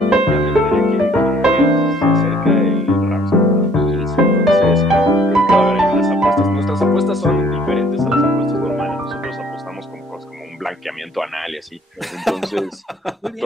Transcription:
Already playing: G3 A3 B3 F4 B4 D5
0.12 C5
0.27 D2
0.55 A4
0.71 G3 A3 B3 F4
0.99 D5
1.14 C2 E4 A#4
1.44 E4 C5
1.58 E3 A#3 C4 D4
2.02 A1
2.45 F3 G3 A3 C#4
2.88 G2
3.32 F3 G3 A3 B3
3.74 D2
4.18 F3 G3 A3 B3 C5
4.47 G4 B4 D5
4.62 E2
4.90 B4 D5 G5
5.06 G3 D4 E4
5.35 B5
5.49 B1 D5 G5 B5
5.79 D5 A5
5.92 G3 D4 E4
6.22 D5 F5 B5
6.37 G2
6.80 G3 B3 F4
7.25 D2
7.67 G3 B3 F4
7.99 C3
8.07 A#3
8.12 D4 E6
8.23 E4
8.54 G4
8.61 A#4
8.69 D5
8.79 G5
8.89 A#5
8.99 D6
9.11 G6
9.24 A#6

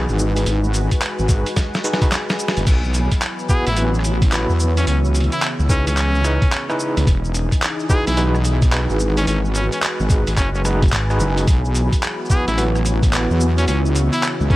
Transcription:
Already playing: E3 D#4 F#4 G#4 B4 F#5 G#5
0.09 G#1, shaker
0.19 shaker
0.36 closed hi-hat, shaker
0.46 G#1 G#3 F#4 G#4 B4, closed hi-hat, shaker
0.64 shaker
0.74 closed hi-hat, shaker
0.81 B5
0.91 kick, closed hi-hat, shaker
1.01 D#5, clap, closed hi-hat, shaker
1.19 G#1, shaker
1.29 D#4 F#4 G#4 B4, kick, closed hi-hat, shaker
1.46 closed hi-hat, shaker
1.56 kick, snare, closed hi-hat, shaker
1.74 snare, shaker
1.84 D#4 F#4 G#4 B4, closed hi-hat, shaker
1.93 snare
2.02 D#4 F#4 G#4 B4, kick, closed hi-hat, shaker
2.12 snare, clap, closed hi-hat, shaker
2.29 snare, shaker
2.39 shaker
2.48 snare
2.57 F#1, closed hi-hat, shaker
2.67 B1 E3 F#3 B3, kick, closed hi-hat, crash, shaker
2.84 shaker
2.94 closed hi-hat, shaker
3.12 kick, closed hi-hat, shaker
3.16 F#4 C#5
3.22 clap, closed hi-hat, shaker
3.39 shaker
3.49 B3 E4 F#4 G#4 B4, kick, shaker
3.55 E6
3.67 A1 E4, closed hi-hat, shaker
3.77 B3 E4 F#4 B4, closed hi-hat, shaker
3.94 shaker
3.99 cross-stick
4.04 closed hi-hat, shaker
4.22 kick, closed hi-hat, shaker
4.32 B3 E4 F#4 B4, clap, closed hi-hat, shaker
4.49 E2, shaker
4.60 shaker
4.77 C#4, closed hi-hat, shaker
4.87 C#2 C#3 C#4, closed hi-hat, shaker
5.05 shaker
5.12 G#4, closed hi-hat, shaker
5.20 closed hi-hat
5.24 closed hi-hat
5.32 E4, closed hi-hat, shaker
5.39 clap, closed hi-hat
5.42 closed hi-hat, shaker
5.59 C#2, shaker
5.69 C#4 D#4 E4 G#4 B4, kick, closed hi-hat, shaker
5.87 C#2 C#4, closed hi-hat, shaker
5.97 clap, closed hi-hat, shaker
6.15 shaker
6.25 D#4 E4 G#4 B4, cross-stick, closed hi-hat, shaker
6.42 kick, closed hi-hat
6.52 clap, closed hi-hat, shaker
6.70 D#4 E4 G#4 B4, cross-stick, shaker
6.80 shaker
6.97 C#2, closed hi-hat, shaker
7.07 E1 E3 D#4 G#4, kick, closed hi-hat, shaker
7.25 B4 F#5, shaker
7.35 closed hi-hat, shaker
7.43 G#5
7.52 kick, closed hi-hat, shaker
7.62 clap, closed hi-hat, shaker
7.80 shaker
7.89 D#4 F#4 G#4 B4, kick, shaker
8.07 B1 E4, closed hi-hat, shaker
8.17 D#4 F#4 G#4 B4, closed hi-hat, shaker
8.35 cross-stick, shaker
8.45 closed hi-hat, shaker
8.62 kick, closed hi-hat, shaker
8.72 D#4 F#4 G#4 B4, clap, closed hi-hat, shaker
8.90 G#1, shaker
9.00 shaker
9.17 C#4, closed hi-hat, shaker
9.27 G#1 G#3 C#4 F#4 G#4 B4, closed hi-hat, shaker
9.45 shaker
9.54 C#4, closed hi-hat, shaker
9.72 C#4, closed hi-hat, shaker
9.80 D#5, clap, closed hi-hat, shaker
10.00 G#1, shaker
10.10 D#4 F#4 G#4 B4, kick, closed hi-hat, shaker
10.27 G#1 B5, closed hi-hat, shaker
10.37 F#1 C#4, kick, clap, closed hi-hat, shaker
10.54 C#4, shaker
10.65 D#4 F#4 G#4 B4, cross-stick, closed hi-hat, shaker
10.82 kick, closed hi-hat
10.88 shaker
10.92 G#1, clap, closed hi-hat, shaker
11.10 D#4 F#4 G#4 B4, cross-stick, shaker
11.20 F#1, shaker
11.38 closed hi-hat, shaker
11.47 B1 E3 F#3 B3, kick, closed hi-hat, shaker
11.65 shaker
11.71 F#4
11.75 closed hi-hat, shaker
11.93 kick, closed hi-hat, shaker
12.03 clap, closed hi-hat, shaker
12.25 shaker
12.30 B3 E4 F#4 G#4 B4, kick, shaker
12.42 C#5
12.47 A1 E4 E6, closed hi-hat, shaker
12.58 B3 E4 F#4 B4, closed hi-hat, shaker
12.75 cross-stick, shaker
12.85 closed hi-hat, shaker
13.03 kick, closed hi-hat, shaker
13.13 B3 E4 F#4 B4, clap, closed hi-hat, shaker
13.30 E2, shaker
13.40 shaker
13.58 C#4, closed hi-hat, shaker
13.67 C#2 C#3 C#4, closed hi-hat, shaker
13.86 shaker
13.96 closed hi-hat, shaker
14.13 E4, closed hi-hat, shaker
14.23 clap, closed hi-hat, shaker
14.41 C#2, shaker
14.50 C#4 D#4 E4 G#4 B4, kick, closed hi-hat

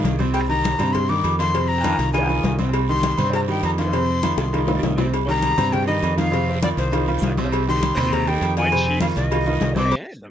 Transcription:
Already playing: D#3 D#4 F4 F5
0.04 C2, cowbell, high conga, low timbale, short guiro
0.19 C3 C4 C5, high conga, low agogo, short guiro
0.34 G5, cowbell, high conga, low agogo, long guiro
0.49 D#3 D#4 G4 A#5, high conga
0.64 cowbell, high conga, low agogo, short guiro
0.79 G2 C3 C4 C5, cowbell, high conga, low conga, low agogo, short guiro
0.93 C6, cowbell, high conga, low conga, long guiro
1.09 D#3 D#4 G4 D6, high conga, low agogo
1.24 F2, cowbell, high conga, low agogo, short guiro
1.39 D#3 D#4 F4 C6, cowbell, short guiro
1.54 C3 C4 C5, cowbell, high conga, low agogo, long guiro
1.68 A#5, high conga
1.84 D#3 D#4 F4, cowbell, high conga, low agogo, short guiro
1.99 C2, cowbell, high conga, short guiro
2.13 D#3 D#4 F4 G#5, cowbell, high conga, low agogo, long guiro
2.29 D#3 D#4 F4, high conga, low agogo
2.43 C2, cowbell, high conga, short guiro
2.58 C3 C4 C5, high conga, low agogo, short guiro
2.73 cowbell, high conga, low agogo, long guiro
2.89 D#3 D#4 G4 C6, high conga
3.03 cowbell, high conga, low agogo, short guiro
3.18 G2 C3 C4 C5, cowbell, high conga, low conga, low agogo, short guiro
3.33 A#5, cowbell, high conga, long guiro
3.48 D#3 D#4 G4 G5, high conga, low agogo
3.63 F2 A#5, cowbell, high conga, low timbale, low agogo, short guiro
3.78 D#3 D#4 F4 C6, cowbell, short guiro
3.93 C3 C4 C5, cowbell, high conga, low agogo, long guiro
4.09 high conga
4.23 D#3 D#4 F4, cowbell, high conga, low agogo, short guiro
4.37 C2, cowbell, high bongo, high conga, short guiro
4.53 D#3 D#4 F4, cowbell, high conga, low agogo, long guiro
4.67 D#3 D#4 F4, low bongo, high conga, low agogo
4.83 C2, cowbell, low bongo, high conga, short guiro
4.97 C3 C4 C5, low bongo, high conga, low agogo, short guiro
5.13 cowbell, high conga, low agogo, long guiro
5.28 D#3 D#4 G4 A#5, high conga
5.42 cowbell, high conga, low agogo, short guiro
5.58 G2 C3 C4 C5, cowbell, high conga, low conga, low agogo, short guiro
5.73 G5, cowbell, high conga, low conga, long guiro
5.87 D#3 D#4 G4 D#5, high conga, low agogo
6.03 F2, cowbell, high conga, low timbale, low agogo, short guiro
6.17 D#3 D#4 F4 F5, cowbell, high conga, short guiro
6.31 C3 C4 C5, cowbell, high conga, low agogo, long guiro
6.48 high conga
6.62 D#3 D#4 F4 D5, cowbell, high conga, low agogo, short guiro
6.77 C2 C5, cowbell, high conga, short guiro
6.92 D#3 D#4 F4, cowbell, high conga, low agogo, long guiro
7.08 D#3 D#4 F4, high conga, low agogo
7.22 C2, cowbell, high conga, short guiro
7.37 C3 C4 C5, high conga, low agogo, short guiro
7.52 cowbell, high conga, low agogo, long guiro
7.68 D#3 D#4 G4 C6, high conga
7.82 cowbell, high conga, low agogo, short guiro
7.97 D#2 C3 C4 C5, cowbell, high conga, low conga, low agogo, short guiro
8.12 A#5, cowbell, high conga, low conga, long guiro
8.27 D#3 D#4 G4 G5, high conga, low agogo
8.41 F2, cowbell, high conga, low agogo, short guiro
8.57 D#3 D#4 F4 G#5, cowbell, short guiro
8.71 C3 C4 C5, cowbell, high conga, low agogo, long guiro
8.86 high conga
9.00 D#3 D#4 F4 F5, cowbell, high conga, low agogo, short guiro
9.16 C2 D#5, cowbell, high conga, short guiro
9.31 D#3 D#4 F4, cowbell, high conga, low agogo, long guiro
9.46 D#3 D#4 F4, high conga, low agogo
9.61 C2, cowbell, high conga, low timbale, short guiro
9.76 C3 C4 C5 D6, high conga, low agogo, short guiro
9.91 cowbell, high conga, low agogo, long guiro

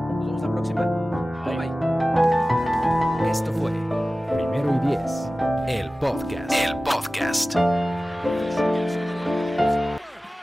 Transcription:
Already playing: D2 A2 D3 F5 A5
0.09 F3
0.44 A2
0.77 F3 C5 F5
1.12 E2
1.46 C3
1.81 E3 E5
2.00 G5
2.14 E2 B4 G#5
2.32 A5
2.50 B2 B5
2.66 A5
2.83 E3 G#5
3.01 B5
3.19 A2 C5 A5
3.54 E3
3.91 A3 D5
4.28 C4 A4 C5 E5
4.67 E3 G5
4.86 F5
5.04 C4 E5
5.39 C3 D5 E5 G5
6.12 C4 D4 E4
6.48 C4 D4 E4 D5 E5 G5
7.20 C4 D4 E4
7.55 F2 A4 D5 F5
8.24 A3 D4 F4 C5
8.57 A3 D4 F4 A4 D5
9.26 A3 D4 F4
9.58 D2 A4 F5

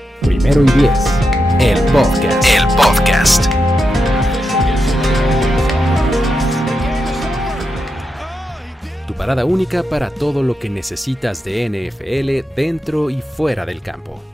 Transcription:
0.22 F1 F3 G#3 C4 G#4, kick, shaker
0.40 open hi-hat, shaker
0.48 C4, mid tom, frame drum, shaker
0.67 F1 F3, open hi-hat, shaker
0.79 C3, shaker
0.95 G#4, open hi-hat, shaker
1.06 F1 F3, frame drum, shaker
1.20 F3 G#3 C4 G#4, kick, mid tom, open hi-hat, shaker
1.32 F2, finger snap, shaker
1.50 shaker
1.59 F1 F3 G#3 C4 D#4 G#4, kick, shaker
1.76 A#3, open hi-hat, shaker
1.87 C3, mid tom, shaker
2.04 F1, open hi-hat, shaker
2.12 C5, shaker
2.30 C4, open hi-hat, shaker
2.40 F1 F3 G#3 C4 G#4, kick, shaker
2.58 mid tom, open hi-hat, shaker
2.70 shaker
2.85 F1 F3, open hi-hat, shaker
2.97 C3, shaker
3.13 open hi-hat, shaker
3.24 F1 F3, mid tom, frame drum, shaker
3.38 F3 G#3 C4 G#4, kick, open hi-hat, shaker
3.51 F2, finger snap, shaker
3.68 shaker
3.78 F1 D#4, kick, shaker
3.94 A#3, kick, mid tom, open hi-hat, shaker
4.06 C3, shaker
4.22 F1, kick, open hi-hat, shaker
4.33 shaker
4.49 C4, open hi-hat, shaker
4.58 F1 D#3 A#3 C4 G4, kick, mid tom, shaker
4.76 open hi-hat, shaker
4.82 A#3
4.87 frame drum, shaker
5.03 F1 F3, open hi-hat, shaker
5.15 C3, shaker
5.31 mid tom, open hi-hat, shaker
5.42 F1 F3, frame drum, shaker
5.57 D#3 A#3 C4 G4, kick, open hi-hat, shaker
5.69 F2, finger snap, shaker
5.86 shaker
5.93 F1 D#3 A#3 D#4 G4, kick, mid tom, shaker
5.97 C4 G4
6.12 A#3, open hi-hat, shaker
6.24 C3, shaker
6.40 F1, open hi-hat, shaker
6.51 shaker
6.67 C4, mid tom, open hi-hat, shaker
6.76 F1 D#3 A#3 C4 G4, kick, shaker
6.95 open hi-hat, shaker
7.06 shaker
7.22 F1 F3, open hi-hat, shaker
7.33 C3, mid tom, shaker
7.49 open hi-hat, shaker
7.60 F1 F3, frame drum, shaker
7.75 D#3 A#3 C4 G4, kick, open hi-hat, shaker
7.87 F2, finger snap, shaker
8.04 mid tom, shaker
8.15 F1 D#4, kick, shaker
8.31 A#3, kick, open hi-hat, shaker
8.42 C3, shaker
8.58 F1, kick, open hi-hat, shaker
8.69 mid tom, shaker
8.86 C4, open hi-hat, shaker

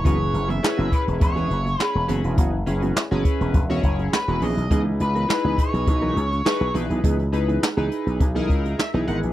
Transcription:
0.04 F#1 E3 B3 C#4 E4 F#4 G#4 B4 C#5, kick, closed hi-hat
0.20 muted clean electric guitar stroke
0.33 F#1, muted clean electric guitar stroke, closed hi-hat
0.48 E3 B3 C#4 G#4 E5, closed hi-hat
0.63 C#4 E4 G#4 B4, snare, clap
0.78 F#1 E3 B3 C#4 F#4, closed hi-hat
0.92 B4, kick, closed hi-hat
1.07 E1, muted clean electric guitar stroke, closed hi-hat
1.21 E1 C#5, muted clean electric guitar stroke, kick, closed hi-hat
1.36 E3 B3 C#4 G#4, closed hi-hat
1.50 F#1, muted clean electric guitar stroke, closed hi-hat
1.66 muted clean electric guitar stroke, closed hi-hat
1.79 C#4 E4 G#4 B4 C#5, muted clean electric guitar stroke, snare, clap
1.95 E1, muted clean electric guitar stroke
2.08 F#1 E3 B3 C#4 E4 F#4 G#4 B4, closed hi-hat
2.24 E1 E3 B3 C#4 F#4, closed hi-hat
2.37 F#1 E3 B3 C#4 F#4, kick, closed hi-hat
2.53 muted clean electric guitar stroke
2.66 F#1 C#4 E4 G#4 B4, muted clean electric guitar stroke, closed hi-hat
2.82 E3 B3 C#4 F#4, closed hi-hat
2.96 snare, clap
3.11 F#1 E3 B3 C#4 E4 F#4 G#4 B4
3.25 muted clean electric guitar stroke, kick, closed hi-hat
3.41 E1, muted clean electric guitar stroke, closed hi-hat
3.54 E1, muted clean electric guitar stroke, kick, closed hi-hat
3.70 E3 B3 C#4 E4 F#4 G#4 C#5
3.83 F#1, kick, closed hi-hat
3.99 muted clean electric guitar stroke, closed hi-hat
4.13 B4, muted clean electric guitar stroke, snare, clap
4.28 E1 E3 B3 C#4 E4 F#4 G#4 B4, closed hi-hat
4.41 A#1 E3 B3 C#4 G#4 D#5, open hi-hat
4.57 B1, muted clean electric guitar stroke, closed hi-hat
4.71 C#2 E3 B3 D#4 E4 G#4 B4 D#5, kick, closed hi-hat
4.87 muted clean electric guitar stroke
5.00 C#2 B4, muted clean electric guitar stroke, closed hi-hat
5.15 E3 B3 D#4 A#4, closed hi-hat
5.29 D#4 E4 G#4 B4, muted clean electric guitar stroke, snare, clap
5.44 C#2 E3 B3 D#4 G#4
5.58 C#5, kick, closed hi-hat
5.73 B1, muted clean electric guitar stroke, closed hi-hat
5.87 B1, muted clean electric guitar stroke, kick, closed hi-hat
6.02 E3 B3 D#4 A#4
6.16 C#2, closed hi-hat
6.31 muted clean electric guitar stroke, closed hi-hat
6.45 D#4 E4 G#4 B4, muted clean electric guitar stroke, snare, clap
6.61 B1, muted clean electric guitar stroke
6.74 A#1 E3 B3 D#4 E4 G#4 B4, closed hi-hat
6.90 B1 E3 B3 D#4 G#4, closed hi-hat
7.03 C#2 E3 B3 D#4 G#4, kick, closed hi-hat
7.19 muted clean electric guitar stroke, closed hi-hat
7.32 C#2 D#4 E4 G#4 B4, muted clean electric guitar stroke, closed hi-hat
7.48 E3 B3 D#4 G#4, closed hi-hat
7.62 muted clean electric guitar stroke, snare, clap
7.77 C#2 E3 B3 D#4 E4 G#4 B4, closed hi-hat
7.91 closed hi-hat
8.06 B1, muted clean electric guitar stroke, closed hi-hat
8.20 B1, muted clean electric guitar stroke, kick, closed hi-hat
8.35 E3 B3 D#4 E4 G#4 A#4, closed hi-hat
8.49 C#2, muted clean electric guitar stroke, kick, closed hi-hat
8.65 muted clean electric guitar stroke, closed hi-hat
8.79 E5, muted clean electric guitar stroke, snare, clap
8.94 B1 E3 B3 D#4 E4 G#4 B4, closed hi-hat
9.07 G#1 E3 B3 D#4 A#4 F#5, closed hi-hat
9.23 A#1, muted clean electric guitar stroke, closed hi-hat

